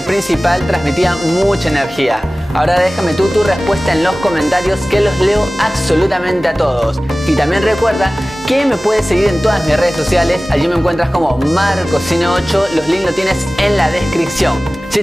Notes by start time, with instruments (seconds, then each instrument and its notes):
0.07 clean electric guitar F4 C5, trumpet C5, cajon bass, high bongo
0.33 fingered electric bass A#1, marimba F3 A3 C4 A4, trumpet D#5, cajon bass, cajon slap, low conga
0.60 fingered electric bass D#2, marimba F3 A#3 D#4 A#4, trumpet F5, cajon slap, low conga
0.76 clean electric guitar D4 A#4
0.88 clean electric guitar D#4 C5
1.02 fingered electric bass D#2, marimba F3 A#3 D#4 A#4
1.14 cajon slap, high bongo
1.29 cajon slap
1.42 fingered electric bass A#1, marimba F3 A#3 D#4 A#4, clean electric guitar D4 A#4, cajon bass, cajon slap, high bongo
1.57 low bongo
1.69 cajon slap, low conga
1.84 clean electric guitar D4 A#4, cajon slap
1.96 cajon slap, low bongo
2.10 clean electric guitar D#4 C5, cajon slap
2.23 fingered electric bass D#2, clean electric guitar D#4 A#4, cajon bass, high bongo
2.38 cajon bass
2.50 fingered electric bass A#1, cajon bass, low conga
2.65 cajon bass
2.77 fingered electric bass F2, marimba F3 C4 D#4 A#4, clean electric guitar D#4 C5, trumpet D#5, cajon bass, cajon slap, downlifter, low conga
3.04 clean electric guitar D4 A#4, cajon slap, low bongo
3.19 marimba F3 C4 D#4 A#4, trumpet C5, low bongo
3.30 clean electric guitar D#4 C5, high bongo
3.45 cajon bass, cajon slap
3.58 marimba F3 C4 D#4 A#4, trumpet A#4, cajon slap
3.73 fingered electric bass D#2, low bongo
3.85 clean electric guitar D#4 A#4, cajon bass, low conga
4.12 clean electric guitar D4 A#4, cajon bass, low bongo
4.27 cajon slap
4.39 clean electric guitar D#4 C5, trumpet C5, cajon bass, high bongo
4.66 fingered electric bass C2, marimba G3 C4 D#4 A#4, clean electric guitar D#4 C5, cajon bass, cajon slap, low conga
4.81 clean electric guitar D4 A#4, trumpet C5
4.93 fingered electric bass C2, marimba G3 C4 D#4 A#4, clean electric guitar D#4 C5, cajon slap, low conga
5.20 clean electric guitar D4 A#4, low bongo
5.35 fingered electric bass G1, marimba G3 C4 D#4 A#4, low bongo
5.47 clean electric guitar D#4 C5, high bongo
5.61 cajon bass, cajon slap
5.74 fingered electric bass C2, marimba G3 C4 D#4 A#4, cajon bass, cajon slap
5.89 low bongo
6.01 clean electric guitar D#4 A#4, cajon bass, low conga
6.29 clean electric guitar D4 A#4, cajon bass, low bongo
6.43 cajon slap
6.55 fingered electric bass A#1, clean electric guitar D#4 C5, cajon bass, high bongo
6.82 fingered electric bass C2, clean electric guitar D#4 C5, cajon slap, low conga
6.97 clean electric guitar D4 A#4, cajon slap
7.09 fingered electric bass D2, marimba F3 C4 D4 A4, clean electric guitar F4 C5, trumpet D5, cajon bass, cajon slap, low conga
7.36 clean electric guitar C4 A4, low bongo
7.51 marimba F3 C4 D4 A4, trumpet C5, low bongo
7.63 clean electric guitar F4 C5, high bongo
7.78 cajon bass, cajon slap
7.90 marimba F3 C4 D4 A4, trumpet A4, cajon slap
8.05 fingered electric bass C2, low bongo
8.18 clean electric guitar C4 A4, cajon bass, low conga
8.45 clean electric guitar C4 A4, cajon bass, low bongo
8.59 cajon slap
8.72 clean electric guitar F4 C5, trumpet C5, cajon bass, high bongo
8.98 fingered electric bass G1, marimba F3 C4 D4 A4, clean electric guitar D#4 C5, cajon bass, cajon slap, low conga
9.14 clean electric guitar C4 A4, trumpet D#5
9.25 fingered electric bass C2, marimba G3 C4 D#4 A#4, clean electric guitar D#4 C5, cajon slap, low conga
9.41 high bongo
9.53 clean electric guitar D4 A#4, low bongo
9.67 fingered electric bass C2, marimba G3 C4 D#4 A#4, cajon slap, low bongo
9.79 clean electric guitar D#4 C5, high bongo
9.94 cajon slap
10.06 fingered electric bass G1, marimba G3 C4 D#4 A#4, cajon bass, cajon slap, high bongo
10.22 low bongo
10.34 clean electric guitar D#4 A#4, cajon slap, low conga
10.49 fingered electric bass C2
10.61 clean electric guitar D4 A#4, low bongo
10.75 fingered electric bass A#1, cajon bass, cajon slap
10.88 clean electric guitar D#4 C5, cajon bass, high bongo
11.03 fingered electric bass C2
11.15 clean electric guitar D#4 C5, cajon slap, low conga
11.29 fingered electric bass C2, clean electric guitar D4 A#4, cajon slap
11.41 fingered electric bass F2, marimba F3 C4 D#4 A#4, clean electric guitar D#4 C5, trumpet D#5, cajon bass, cajon slap, low conga
11.69 clean electric guitar D4 A#4, cajon slap, low bongo
11.83 marimba F3 C4 D#4 A#4, trumpet C5, low bongo
11.95 clean electric guitar D#4 C5, high bongo
12.10 cajon bass, cajon slap
12.23 marimba F3 C4 D#4 A#4, trumpet A#4, cajon slap
12.38 fingered electric bass D#2, low bongo
12.50 clean electric guitar D#4 A#4, cajon bass, low conga
12.77 clean electric guitar D4 A#4, cajon bass, low bongo
12.92 cajon slap
13.04 clean electric guitar D#4 C5, trumpet C5, cajon bass, high bongo
13.31 fingered electric bass C2, marimba G3 C4 D#4 A#4, clean electric guitar D#4 C5, cajon bass, cajon slap, low conga
13.46 clean electric guitar D4 A#4, trumpet C5
13.58 fingered electric bass C2, marimba G3 C4 D#4 A#4, clean electric guitar D#4 C5, cajon slap, low conga
13.85 clean electric guitar D4 A#4, low bongo
14.00 fingered electric bass G1, marimba G3 C4 D#4 A#4, low bongo
14.11 clean electric guitar D#4 C5, high bongo
14.26 cajon bass, cajon slap
14.39 fingered electric bass C2, marimba G3 C4 D#4 A#4, cajon bass, cajon slap
14.54 low bongo
14.66 clean electric guitar D#4 A#4, cajon bass, low conga
14.93 cajon bass, low bongo